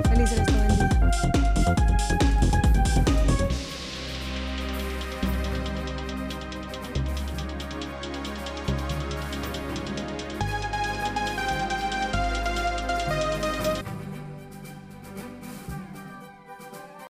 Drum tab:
CC |----------------|----------------|x---------------|----------------|
HH |xxoxxxoxx-oxxxox|xxoxxxoxxxoxxxox|xxxxxxxxx-xxxxxx|xxxxxxxxx-xxxxxx|
SD |----o-------o---|----o-------o---|----------------|----------------|
BD |o---o---o---o---|o---o---o-o-o---|----------------|----------------|

CC |----------------|----------------|----------------|----------------|
HH |xxxxxxxxx-xxxxxx|xxxxxxxxx-xxxxxx|xxxxxxxxx-xxxxxx|xxxxxxxxx-xxxxxx|
SD |----------------|----------------|----------------|----------------|
BD |----------------|----------------|----------------|----------------|